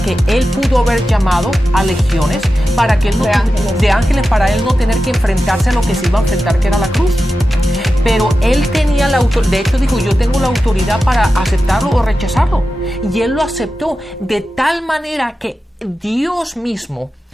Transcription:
Already playing: F4 C5 C6, downlifter
0.08 F2, closed hi-hat
0.18 F1 G#2, kick, closed hi-hat, ride
0.30 F1 F3, clap, closed hi-hat
0.41 F1 F3, open hi-hat, ride
0.53 G#3, closed hi-hat
0.64 F2, kick, snare, clap, closed hi-hat, ride
0.75 F1 D#3, closed hi-hat
0.86 F1 F3, open hi-hat, ride
0.97 A#2, snare, closed hi-hat
1.09 F2, kick, closed hi-hat, ride
1.20 F1 F3, closed hi-hat
1.31 F1 F3, open hi-hat, ride
1.43 F2, closed hi-hat, ride
1.54 F2, kick, snare, clap, closed hi-hat, ride
1.65 F1 F3 A#5, closed hi-hat, ride
1.76 F1 F3, open hi-hat
1.88 F2, closed hi-hat
1.99 F1 G#2, kick, closed hi-hat, ride
2.10 F1 F3, snare, clap, closed hi-hat
2.21 F1 F3, open hi-hat, ride
2.33 G#3, snare, closed hi-hat
2.43 F2, kick, snare, clap, closed hi-hat, ride
2.55 F1 D#3, closed hi-hat, ride
2.66 F1 F3, open hi-hat, ride
2.78 A#2, closed hi-hat
2.89 F2, kick, closed hi-hat, ride
3.01 F1 F3, closed hi-hat
3.12 F1 F3, open hi-hat, ride
3.23 F2, closed hi-hat, ride
3.34 F2, kick, snare, clap, closed hi-hat, ride
3.46 F1 F3, closed hi-hat
3.57 F1 F3, open hi-hat, ride
3.68 F2, closed hi-hat
3.80 F1, kick, closed hi-hat, ride
3.91 F1 F3, clap, closed hi-hat
4.02 F1 D#3, kick, open hi-hat, ride
4.14 A#2, closed hi-hat
4.24 F2, kick, snare, clap, closed hi-hat, ride
4.36 F1 F2, closed hi-hat
4.47 F1 F2, open hi-hat, ride
4.59 G2, snare, closed hi-hat
4.70 F2, kick, closed hi-hat, ride, shaker
4.81 F1 F3, closed hi-hat, shaker
4.92 F1 F3, open hi-hat, ride, shaker
5.04 F2, closed hi-hat, ride, shaker
5.15 kick, snare, clap, closed hi-hat, ride, shaker
5.26 F1 F3 C6, closed hi-hat, ride, shaker
5.37 F1 F3, open hi-hat, shaker
5.49 F2, closed hi-hat, shaker
5.60 F1 G#2, kick, closed hi-hat, ride, shaker
5.71 F1 F3, snare, clap, closed hi-hat, shaker
5.82 F1 F3, open hi-hat, ride, shaker
5.94 G#3, snare, closed hi-hat, shaker
6.04 F2, kick, snare, clap, closed hi-hat, ride, shaker
6.16 F1 D#3, closed hi-hat, ride, shaker
6.27 F1 F3, open hi-hat, ride, shaker
6.39 A#2, closed hi-hat, shaker
6.50 F2, kick, closed hi-hat, ride, shaker
6.62 F1 F3, closed hi-hat, shaker
6.73 F1 F3, open hi-hat, ride, shaker
6.84 F2, closed hi-hat, ride, shaker
6.95 F2, kick, snare, clap, closed hi-hat, ride, shaker
7.07 F1 F3, closed hi-hat, shaker
7.18 F1 F3, open hi-hat, ride, shaker
7.29 F2, closed hi-hat, shaker
7.40 F1 G#2, kick, closed hi-hat, ride, shaker
7.52 F1 F3, clap, closed hi-hat, shaker
7.63 F1 F3, open hi-hat, ride, shaker
7.74 G#3, closed hi-hat, shaker
7.85 F2, kick, snare, clap, closed hi-hat, ride, shaker
7.97 F1 D#3, closed hi-hat, shaker
8.08 F1 F3, open hi-hat, ride, shaker
8.19 A#2, snare, closed hi-hat, shaker
8.31 F2, kick, closed hi-hat, ride, shaker
8.42 F1 F3, closed hi-hat, shaker
8.53 F1 F3, open hi-hat, ride, shaker
8.64 F2, closed hi-hat, ride, shaker
8.76 kick, snare, clap, closed hi-hat, ride, shaker
8.87 F1 F3 A#5, closed hi-hat, ride, shaker
8.98 F1 F3, open hi-hat, shaker
9.10 F2, closed hi-hat, shaker
9.21 F1, kick, closed hi-hat, ride, shaker
9.32 F1 F3, snare, clap, closed hi-hat, shaker
9.43 F1 F3, open hi-hat, ride, shaker
9.55 G#3, snare, closed hi-hat, shaker
9.66 F2, kick, snare, clap, closed hi-hat, ride, shaker
9.78 F1 D#3, closed hi-hat, ride, shaker
9.89 F1 F3, open hi-hat, ride, shaker
10.00 A#2, closed hi-hat, shaker
10.11 F2, kick, closed hi-hat, ride, shaker
10.23 F1 F3, closed hi-hat, shaker
10.34 F1 F3, open hi-hat, ride, shaker
10.45 F2, closed hi-hat, ride, shaker
10.56 kick, snare, clap, closed hi-hat, shaker
10.68 F1 F3, closed hi-hat, shaker
10.79 F1 F3, snare, open hi-hat, ride, shaker
10.90 F2, snare, closed hi-hat, ride, shaker
11.01 F1, kick, snare, closed hi-hat, ride, shaker
11.13 F1 F3, snare, clap, closed hi-hat, ride, shaker
11.24 F1 A#2, kick, snare, open hi-hat, ride, shaker
11.35 C3, snare, closed hi-hat, ride, shaker
11.47 D#2, kick, snare, clap, closed hi-hat, ride, shaker
11.58 F1 D#2, closed hi-hat, shaker
11.69 F1 F2, open hi-hat, ride, shaker
11.81 F3, closed hi-hat, shaker
11.92 F1 F2 F4, kick, impact
11.99 C5
12.06 C6
12.37 F1 F2, kick

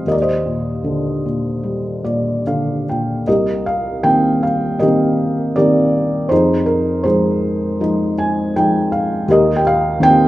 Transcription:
0.07 D#2 A#4 D#5
0.11 D5
0.22 C5 D#5
0.46 A#2
0.84 D3
1.26 A#2
1.63 G3
2.04 A#2 D5
2.47 D3 F5
2.89 A#2 G5
3.27 C2 G4 A#4 D#5
3.66 F5
4.03 D#3 A#3 C4 G5
4.43 F5
4.79 D#3 A#3 C4 G4 A#4 D#5
5.56 D#3 A#3 C4 G4 A#4 D5
6.29 F2 D#4 G#4 C5
6.66 A#4
7.04 F3 G#3 D#4 G#4 C5
7.80 F3 G#3 D#4
8.18 G#5
8.56 F3 G#3 D#4 G5
8.92 F5
9.28 D#2 G4 A#4 D#5
9.56 G5
9.67 F5
10.00 D#3 A#3 C4 G5

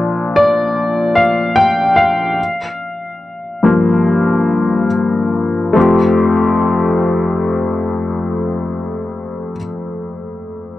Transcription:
Already playing: A#2 F3 D4
0.36 D5
1.15 F5
1.56 G5
1.96 F5
3.63 G2 F3 A#3
5.73 F2 A3 C4
5.78 F4 G4

